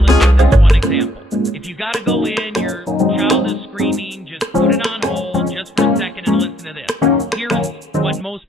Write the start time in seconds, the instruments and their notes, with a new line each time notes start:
Already playing: analog synth bass C#2
0.08 horn section F3 C#4 G#4, synth keys G#3 C4 C#4 F4, finger snap, cross-stick, low bongo, shaker
0.21 analog synth bass C2, clap, high bongo, shaker
0.39 synth keys G#3 C4 C#4 F4, balafon G#4 C5, shaker
0.52 analog synth bass G#1, balafon A#4 C#5, kick, mid tom, shaker
0.70 finger snap, cross-stick, shaker
0.83 synth keys G#3 A#3 C#4 F4, finger snap, cross-stick, shaker
1.01 shaker
1.31 synth keys G#3 A#3 C#4 F4, shaker
1.45 shaker
1.64 shaker
1.93 finger snap, cross-stick, shaker
2.07 synth keys F#3 A#3 C#4 D#4, shaker
2.25 shaker
2.37 finger snap, cross-stick
2.55 synth keys F#3 A#3 C#4 D#4, finger snap, cross-stick, shaker
2.69 shaker
2.87 synth keys F#3 A#3 C#4 D#4, shaker
2.99 synth keys F#3 G#3 C4 D#4, shaker
3.18 shaker
3.30 synth keys F#3 G#3 C4 D#4, finger snap, cross-stick, shaker
3.48 shaker
3.79 synth keys F#3 G#3 C4 D#4, shaker
3.93 shaker
4.11 shaker
4.41 finger snap, cross-stick, shaker
4.54 synth keys F3 G#3 C4 C#4, shaker
4.72 shaker
4.84 finger snap, cross-stick
5.03 synth keys F3 G#3 C4 C#4, finger snap, cross-stick, shaker
5.16 shaker
5.34 synth keys F3 G#3 C4 C#4, shaker
5.47 shaker
5.66 shaker
5.78 synth keys F3 G#3 A#3 C#4, finger snap, cross-stick, shaker
5.96 shaker
6.26 synth keys F3 G#3 A#3 C#4, shaker
6.40 shaker
6.59 shaker
6.88 finger snap, cross-stick, shaker
7.01 synth keys D#3 F#3 A#3 C#4, shaker
7.20 shaker
7.32 finger snap, cross-stick
7.50 synth keys D#3 F#3 A#3 C#4, finger snap, cross-stick, shaker
7.64 shaker
7.82 shaker
7.94 synth keys D#3 F#3 G#3 C4, shaker
8.13 shaker